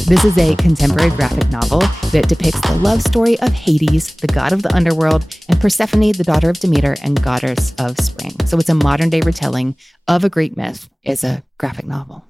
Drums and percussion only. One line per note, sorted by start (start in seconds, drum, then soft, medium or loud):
0.08 closed hi-hat soft
0.18 kick loud
0.18 clap loud
0.18 closed hi-hat medium
0.28 closed hi-hat soft
0.38 open hi-hat medium
0.49 closed hi-hat soft
0.59 kick loud
0.59 closed hi-hat medium
0.69 closed hi-hat soft
0.80 open hi-hat loud
0.90 closed hi-hat soft
1.00 kick loud
1.00 clap loud
1.00 closed hi-hat medium
1.10 closed hi-hat soft
1.21 open hi-hat medium
1.31 closed hi-hat soft
1.41 kick loud
1.41 closed hi-hat medium
1.51 closed hi-hat soft
1.62 open hi-hat loud
1.72 closed hi-hat soft
1.82 kick loud
1.82 clap loud
1.82 closed hi-hat medium
1.93 closed hi-hat soft
2.03 open hi-hat medium
2.13 closed hi-hat soft
2.23 kick loud
2.23 closed hi-hat medium
2.34 closed hi-hat soft
2.44 open hi-hat loud
2.54 clap soft
2.54 closed hi-hat soft
2.64 kick loud
2.64 clap loud
2.64 closed hi-hat medium
2.75 closed hi-hat soft
2.85 open hi-hat medium
2.95 closed hi-hat soft
3.06 kick loud
3.06 closed hi-hat medium
3.16 closed hi-hat soft
3.26 closed hi-hat medium
3.36 closed hi-hat soft
3.47 kick loud
3.47 closed hi-hat medium
3.57 closed hi-hat soft
3.67 closed hi-hat medium
3.77 closed hi-hat soft
3.88 kick loud
3.88 closed hi-hat medium
3.98 closed hi-hat soft
4.08 closed hi-hat medium
4.19 closed hi-hat soft
4.29 kick loud
4.29 closed hi-hat medium
4.39 closed hi-hat soft
4.49 closed hi-hat medium
4.60 closed hi-hat soft
4.70 kick loud
4.70 closed hi-hat medium
4.80 closed hi-hat soft
4.90 closed hi-hat medium
5.01 closed hi-hat soft
5.11 kick loud
5.11 closed hi-hat medium
5.21 closed hi-hat soft
5.32 closed hi-hat medium
5.42 closed hi-hat soft
5.52 kick loud
5.52 closed hi-hat medium
5.62 closed hi-hat soft
5.73 closed hi-hat medium
5.83 closed hi-hat soft
5.93 kick loud
5.93 closed hi-hat medium
6.03 closed hi-hat soft
6.14 closed hi-hat medium
6.24 closed hi-hat soft
6.34 kick loud
6.34 closed hi-hat medium
6.45 closed hi-hat soft
6.55 closed hi-hat medium
6.65 closed hi-hat soft
6.75 kick loud
6.75 closed hi-hat medium
6.86 closed hi-hat soft
6.96 closed hi-hat medium
7.06 closed hi-hat soft
7.16 kick loud
7.16 closed hi-hat medium
7.27 closed hi-hat soft
7.37 closed hi-hat loud
7.47 closed hi-hat soft
7.58 kick loud
7.58 closed hi-hat medium
7.68 closed hi-hat soft
7.78 closed hi-hat medium
7.88 closed hi-hat soft
7.99 kick loud
7.99 closed hi-hat medium
8.09 closed hi-hat soft
8.19 closed hi-hat medium
8.30 closed hi-hat soft
8.40 kick loud
8.40 closed hi-hat medium
8.50 closed hi-hat soft
8.60 closed hi-hat loud
8.71 closed hi-hat soft
8.81 kick loud
8.81 closed hi-hat medium
8.91 closed hi-hat soft
9.01 closed hi-hat medium
9.12 closed hi-hat soft
9.22 kick loud
9.22 closed hi-hat medium
9.32 closed hi-hat soft
9.43 closed hi-hat medium
9.53 closed hi-hat soft